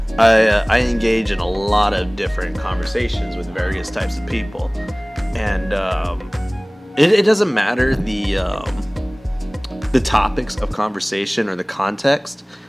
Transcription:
Already playing: 808-style bass D#1, analog synth pad D#4 C#5 F#5
0.08 fm electric piano F#3 A#3 C#4 D#4, flute C#5, shaker
0.22 flute D#5, kick, cross-stick, shaker
0.38 fm electric piano F#3 A#3 C#4 D#4
0.51 808-style bass F1, clap, open hi-hat, shaker
0.67 kick, shaker
0.80 808-style bass D#1, fm electric piano F#3 A#3 C#4 D#4, flute C#5, kick, shaker
1.10 shaker
1.25 808-style bass D#1, flute D#5, cross-stick, shaker
1.39 kick, shaker
1.55 cross-stick
1.68 808-style bass G#1, fm electric piano F#3 A#3 C#4 D#4, flute D#5, open hi-hat, shaker
1.83 flute F#5, shaker
1.96 fm electric piano F#3 A#3 C#4 D#4, kick, cross-stick, shaker
2.26 808-style bass F#1, flute D#5, shaker
2.41 fm electric piano F#3 A#3 C#4 D#4, shaker
2.55 flute C#5, kick, cross-stick, shaker
2.71 808-style bass G#1, fm electric piano F#3 A#3 C#4 D#4
2.84 clap, open hi-hat, shaker
3.00 808-style bass F#1, kick, shaker
3.13 808-style bass G#1, fm electric piano F3 G#3 C4 D#4, analog synth pad C4 G#4 F5, flute F5, kick, shaker
3.43 shaker
3.58 808-style bass A#1, flute D#5, cross-stick, shaker
3.72 kick, shaker
3.88 cross-stick
4.00 808-style bass A#1, fm electric piano F3 G#3 C4 D#4, flute F5, cross-stick, clap, open hi-hat, shaker
4.16 shaker
4.30 fm electric piano F3 G#3 C4 D#4, flute D#5, kick, cross-stick, shaker
4.59 808-style bass G#1, shaker
4.74 fm electric piano F3 G#3 C4 D#4, flute D#5, shaker
4.88 flute F5, kick, cross-stick, shaker
5.17 808-style bass F1, fm electric piano F3 G#3 C4 D#4, clap, open hi-hat, shaker
5.33 kick, shaker
5.46 808-style bass F#1, fm electric piano F#3 A#3 C#4 F#4, analog synth pad C#4 A#4 F#5, flute C#5, kick, shaker
5.76 shaker
5.91 808-style bass F#1, flute F#5, cross-stick, shaker
6.05 kick, shaker
6.20 cross-stick
6.33 808-style bass A#1, fm electric piano F#3 A#3 C#4 F#4, flute F#5, cross-stick, clap, mid tom, open hi-hat, shaker
6.49 flute G#5, mid tom, shaker
6.93 flute F#5
7.52 flute F#5
7.79 808-style bass D#1, fm electric piano F#3 A#3 C#4 D#4, analog synth pad D#4 C#5, kick, shaker
8.09 shaker
8.24 808-style bass F#1, cross-stick, shaker
8.38 kick, shaker
8.54 cross-stick
8.66 808-style bass F#1, fm electric piano F#3 A#3 C#4 D#4, cross-stick, clap, open hi-hat, shaker
8.82 shaker
8.96 fm electric piano F#3 A#3 C#4 D#4, kick, cross-stick, shaker
9.25 808-style bass D#1, shaker
9.40 fm electric piano F#3 A#3 C#4 D#4, shaker
9.54 kick, cross-stick, shaker
9.70 fm electric piano F#3 A#3 C#4 D#4
9.83 808-style bass F1, clap, open hi-hat, shaker
9.99 kick, shaker
10.12 808-style bass D#1, fm electric piano F#3 A#3 C#4 D#4, kick, shaker
10.42 shaker
10.57 808-style bass D#1, cross-stick, shaker

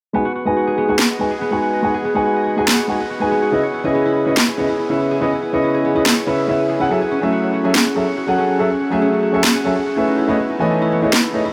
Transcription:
0.13 grand piano G#3 D#4 F#4 B4 G#5, harp B3
0.25 harp F#4
0.35 harp F#4
0.45 grand piano G#3 D#4 F#4 B4 G#5, harp D#5
0.57 harp F#4
0.67 harp G#4
0.78 harp B3
0.88 grand piano G#3 D#4 F#4 B4 G#5, harp F#4
0.99 harp F#4, snare
1.10 harp D#5
1.19 grand piano G#3 D#4 F#4 B4 G#5, harp F#4
1.31 harp G#4
1.41 harp B3
1.51 grand piano G#3 D#4 F#4 B4 G#5, harp F#4
1.62 harp F#4
1.73 harp D#5
1.82 grand piano G#3 D#4 F#4 B4 G#5, harp F#4
1.94 harp G#4
2.04 harp B3
2.14 grand piano G#3 D#4 F#4 B4 G#5, harp F#4
2.26 harp F#4
2.36 harp D#5
2.47 harp F#4
2.57 grand piano G#3 D#4 F#4 B4 G#5, harp G#4
2.68 harp B3, snare
2.79 harp F#4
2.88 grand piano G#3 D#4 F#4 B4 G#5, harp F#4
3.00 harp D#5
3.10 harp F#4
3.20 grand piano G#3 D#4 F#4 B4 G#5, harp G#4
3.31 harp B3
3.42 harp F#4
3.51 grand piano C#3 C#4 E4 B4 D#5, harp E4
3.63 harp C#5
3.74 harp E4
3.83 grand piano C#3 C#4 E4 B4 D#5, harp G#4
3.95 harp B3
4.05 harp E4
4.16 harp E4
4.26 grand piano C#3 C#4 E4 B4 D#5, harp C#5
4.37 harp E4, snare
4.48 harp G#4
4.57 grand piano C#3 C#4 E4 B4 D#5, harp B3
4.69 harp E4
4.79 harp E4
4.89 grand piano C#3 C#4 E4 B4 E5, harp C#5
5.00 harp E4
5.11 harp G#4
5.20 grand piano C#3 C#4 E4 B4 D#5, harp B3
5.32 harp E4
5.42 harp E4
5.52 grand piano C#3 C#4 E4 B4 D#5, harp C#5
5.64 harp E4
5.74 harp G#4
5.85 harp B3
5.95 grand piano C#3 C#4 E4 B4 D#5, harp E4
6.06 harp E4, snare
6.17 harp C#5
6.26 grand piano C#3 C#4 E4 B4 E5, harp C#5
6.38 harp E5
6.47 grand piano C#3 C#4 E4 B4 E5, harp B3
6.59 harp G#4
6.69 harp G#4
6.79 grand piano C#3 C#4 E4 B4 F#5, harp E4
6.89 grand piano F#3 C#4 G#4 A4 E5, harp F#4
7.01 harp G#4
7.11 harp C#4
7.21 grand piano F#3 A3 C#4 G#4 E5, harp C#4
7.33 harp F#4
7.43 harp C#5
7.54 harp F#4
7.63 grand piano F#3 C#4 G#4 A4 E5, harp G#4
7.75 harp C#4, snare
7.86 harp C#4
7.95 grand piano F#3 C#4 G#4 A4 E5, harp F#4
8.07 harp C#5
8.17 harp F#4
8.27 grand piano F#3 C#4 G#4 A4 F#5, harp G#4
8.38 harp C#4
8.49 harp C#4
8.58 grand piano F#3 C#4 G#4 A4 E5, harp F#4
8.70 harp C#5
8.81 harp F#4
8.90 grand piano F#3 A3 C#4 G#4 E5, harp G#4
9.02 harp C#4
9.13 harp C#4
9.23 harp F#4
9.33 grand piano F#3 C#4 G#4 A4 E5, harp C#5
9.44 harp F#4, snare
9.55 harp G#4
9.64 grand piano F#3 C#4 G#4 A4 E5, harp C#4
9.76 harp C#4
9.86 harp F#4
9.96 grand piano A3 E4 G#4 B4 C#5 E5, harp C#5
10.07 harp D#4
10.18 harp E4
10.28 grand piano A3 E4 G#4 B4 C#5 D#5, harp B3
10.39 harp B3
10.50 harp D#4
10.60 grand piano E3 A3 B4 C#5 D#5 G#5, harp A4
10.71 harp D#4
10.82 harp E4
10.92 harp B3
11.02 grand piano A3 E4 G#4 B4 C#5 D#5, harp B3
11.13 harp D#4, snare
11.24 harp A4
11.33 grand piano A3 E4 G#4 B4 C#5 D#5, harp D#4
11.45 harp E4

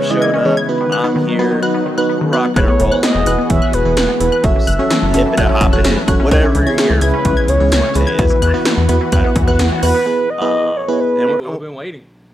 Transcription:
Already playing: analog synth pad C#3 G#3 B3 E4, soft synth lead C#5
0.10 synth pluck E3, fm electric piano G#3 C#4 E4 G#4, soft synth lead D#5
0.22 synth pluck G#6
0.34 synth pluck C#4
0.45 synth pluck E3, fm electric piano G#3 C#4 E4 G#4, soft synth lead C#5
0.57 synth pluck G#6
0.69 analog synth pad F#3 D#4, fm electric piano B3 D#4 F#4 B4, soft synth lead B4
0.81 synth pluck D#3
0.92 synth pluck F#6
1.04 synth pluck B3, fm electric piano B3 D#4 F#4 B4
1.16 synth pluck D#3
1.39 fm electric piano B3 D#4 F#4 B4, synth pluck B3
1.51 synth pluck D#3
1.63 fm electric piano B3 D#4 F#4 B4, synth pluck F#6
1.74 synth pluck B3
1.86 synth pluck D#3
1.98 fm electric piano B3 D#4 F#4 B4, synth pluck F#6
2.09 synth pluck B3
2.21 synth pluck D#3
2.33 fm electric piano B3 D#4 F#4 B4, synth pluck F#6
2.45 synth pluck B3
2.56 analog synth bass E1, analog synth pad E3 B3 F#4 G#4, fm electric piano B3 E4 G#4 B4, soft synth lead C#5, synth pluck F#6, kick, closed hi-hat
2.68 synth pluck B3
2.80 analog synth bass E1, synth pluck E3, closed hi-hat
2.92 fm electric piano B3 E4 G#4 B4, synth pluck F#6
3.03 synth pluck B3, soft synth lead D#5, snare, closed hi-hat
3.15 analog synth bass E1, synth pluck E3
3.26 analog synth bass E1, fm electric piano B3 E4 G#4 B4, synth pluck F#6, closed hi-hat
3.39 synth pluck B3
3.50 analog synth bass E1, synth pluck E3, fm electric piano B3 E4 G#4 C#5, soft synth lead E5, kick, closed hi-hat
3.62 synth pluck F#6
3.73 analog synth bass E1, soft synth lead B4, closed hi-hat
3.85 analog synth bass E1, synth pluck E3, fm electric piano B3 E4 G#4 B4
3.97 analog synth bass E1, synth pluck F#6, snare, closed hi-hat
4.09 synth pluck B3
4.20 analog synth bass E1, synth pluck E3, fm electric piano B3 E4 G#4 B4, soft synth lead B4, closed hi-hat
4.32 synth pluck F#6
4.44 analog synth bass F#1, analog synth pad F#3 C#4 E4 A4, fm electric piano C#4 F#4 A4 C#5, soft synth lead E5, kick, closed hi-hat
4.56 synth pluck E3
4.67 analog synth bass F#1, synth pluck F#6, closed hi-hat
4.79 synth pluck C#4, fm electric piano C#4 F#4 A4 C#5
4.91 synth pluck E3, snare, closed hi-hat
5.03 analog synth bass F#1
5.14 analog synth bass F#1, synth pluck C#4, fm electric piano C#4 F#4 A4 E5, closed hi-hat
5.26 synth pluck E3
5.37 analog synth bass F#1, fm electric piano C#4 F#4 A4 E5, synth pluck F#6, kick, closed hi-hat
5.49 synth pluck C#4
5.61 analog synth bass F#1, synth pluck E3, kick, closed hi-hat
5.73 analog synth bass F#1, fm electric piano C#4 F#4 A4 C#5, synth pluck F#6
5.84 analog synth bass F#1, synth pluck C#4, snare, closed hi-hat
5.96 synth pluck E3
6.08 analog synth bass F#1, fm electric piano C#4 F#4 A4 C#5, synth pluck F#6, kick, closed hi-hat
6.20 synth pluck C#4
6.31 analog synth bass C#2, analog synth pad C#3 G#3 B3, fm electric piano C#4 E4 G#4 C#5, synth pluck G#6, kick, closed hi-hat, swell
6.43 synth pluck C#4
6.55 analog synth bass C#2, synth pluck E3, closed hi-hat
6.67 fm electric piano C#4 E4 G#4 C#5, synth pluck G#6
6.78 synth pluck C#4, soft synth lead G#4, snare, closed hi-hat
6.90 analog synth bass C#2, synth pluck E3
7.01 analog synth bass C#2, fm electric piano C#4 E4 G#4 E5, soft synth lead B4, synth pluck G#6, closed hi-hat
7.14 synth pluck C#4
7.25 analog synth bass C#2, synth pluck E3, fm electric piano C#4 E4 G#4 C#5, kick, closed hi-hat
7.37 synth pluck G#6
7.48 analog synth bass C#2, soft synth lead C#5, closed hi-hat
7.60 analog synth bass C#2, synth pluck E3, fm electric piano C#4 E4 G#4 C#5
7.72 analog synth bass C#2, soft synth lead C#5, synth pluck G#6, snare, closed hi-hat
7.84 synth pluck C#4
7.95 analog synth bass C#2, synth pluck E3, fm electric piano C#4 E4 G#4 C#5, soft synth lead B4, closed hi-hat
8.07 synth pluck G#6
8.19 analog synth bass E2, analog synth pad E3 F#4 B4, fm electric piano B3 E4 F#4 B4, kick, closed hi-hat
8.30 synth pluck E3
8.42 analog synth bass E2, synth pluck F#6, closed hi-hat
8.54 synth pluck B3, fm electric piano B3 E4 F#4 B4
8.65 synth pluck E3, snare, closed hi-hat
8.78 analog synth bass E2
8.89 analog synth bass E2, synth pluck B3, fm electric piano B3 E4 F#4 B4, closed hi-hat
9.01 synth pluck E3
9.12 analog synth bass E2, fm electric piano B3 E4 F#4 B4, synth pluck F#6, kick, closed hi-hat
9.24 synth pluck B3
9.36 analog synth bass E2, synth pluck E3, kick, closed hi-hat
9.48 analog synth bass E2, fm electric piano B3 E4 F#4 B4, synth pluck F#6
9.59 analog synth bass E2, synth pluck B3, snare, closed hi-hat
9.71 synth pluck E3
9.83 analog synth bass E2, fm electric piano B3 E4 F#4 B4, soft synth lead B4, synth pluck F#6, open hi-hat
9.95 synth pluck B3
10.06 fm electric piano B3 E4 G#4 B4
10.30 soft synth lead D#5
10.41 fm electric piano B3 E4 G#4 B4
10.77 soft synth lead C#5
10.88 fm electric piano B3 E4 G#4 B4
10.93 soft synth lead C#5
11.00 soft synth lead B4

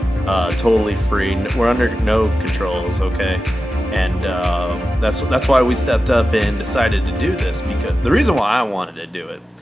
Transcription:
Already playing: string machine C4 F4 F5, ambient pad D4 A4 D5 A5
0.02 acid bass D2, kick, closed hi-hat
0.16 acid bass D2, closed hi-hat, mid tom
0.27 analog synth bass D2, mid tom, open hi-hat
0.41 acid bass A2, closed hi-hat
0.51 kick, clap, closed hi-hat
0.65 closed hi-hat
0.76 acid bass C2, analog synth bass D2, open hi-hat
0.90 analog synth bass D2, closed hi-hat, mid tom
1.01 acid bass D2, kick, closed hi-hat
1.14 acid bass D2, closed hi-hat
1.25 analog synth bass D2, acid bass F2, open hi-hat
1.39 acid bass A2, closed hi-hat
1.50 acid bass C2, kick, clap, closed hi-hat
1.64 acid bass D3, closed hi-hat
1.75 acid bass C2, analog synth bass D2, open hi-hat
1.88 acid bass D2, closed hi-hat
1.99 acid bass D2, string machine D5, kick, closed hi-hat, crash
2.13 acid bass D2, closed hi-hat, mid tom
2.24 analog synth bass D2, mid tom, open hi-hat
2.38 acid bass A2
2.48 kick, clap, closed hi-hat
2.62 closed hi-hat
2.73 acid bass C2, analog synth bass D2, ambient pad F5, open hi-hat
2.87 analog synth bass D2, closed hi-hat, mid tom
2.98 acid bass D2, kick, closed hi-hat
3.11 acid bass D2, closed hi-hat
3.22 analog synth bass D2, acid bass F2, open hi-hat
3.36 acid bass A2
3.46 acid bass C2, kick, clap, closed hi-hat
3.61 acid bass D3, closed hi-hat
3.71 acid bass C2, analog synth bass D2, open hi-hat
3.85 acid bass D2, closed hi-hat
3.96 acid bass D2, kick, closed hi-hat
4.09 acid bass D2, closed hi-hat, mid tom
4.21 analog synth bass D2, open hi-hat
4.34 acid bass A2
4.45 kick, clap, closed hi-hat
4.59 closed hi-hat
4.70 acid bass C2, analog synth bass D2, open hi-hat
4.83 analog synth bass D2, closed hi-hat, mid tom
4.94 acid bass D2, kick, closed hi-hat
5.08 acid bass D2, closed hi-hat
5.19 analog synth bass D2, acid bass F2, open hi-hat
5.33 acid bass A2, closed hi-hat
5.43 acid bass C2, kick, clap, closed hi-hat
5.57 acid bass D3, closed hi-hat
5.68 acid bass C2, analog synth bass D2, open hi-hat
5.82 acid bass D2, closed hi-hat
5.93 acid bass D2, kick, closed hi-hat
6.06 acid bass D2, closed hi-hat, mid tom
6.17 analog synth bass D2, mid tom, open hi-hat
6.31 acid bass A2
6.42 kick, clap, closed hi-hat
6.56 closed hi-hat
6.66 acid bass C2, analog synth bass D2, ambient pad A5, open hi-hat
6.80 analog synth bass D2, closed hi-hat, mid tom
6.91 acid bass D2, kick, closed hi-hat
7.05 acid bass D2, closed hi-hat
7.16 analog synth bass D2, acid bass F2, open hi-hat
7.29 acid bass A2
7.40 acid bass C2, kick, clap, closed hi-hat
7.54 acid bass D3, closed hi-hat
7.65 acid bass C2, analog synth bass D2, open hi-hat
7.79 acid bass D2, closed hi-hat
7.89 acid bass D2, kick, closed hi-hat
8.03 acid bass D2, closed hi-hat, mid tom
8.14 analog synth bass D2, open hi-hat
8.28 acid bass A2

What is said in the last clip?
uh, totally free. We're under no controls, okay? And um, that's that's why we stepped up and decided to do this because the reason why I wanted to do it,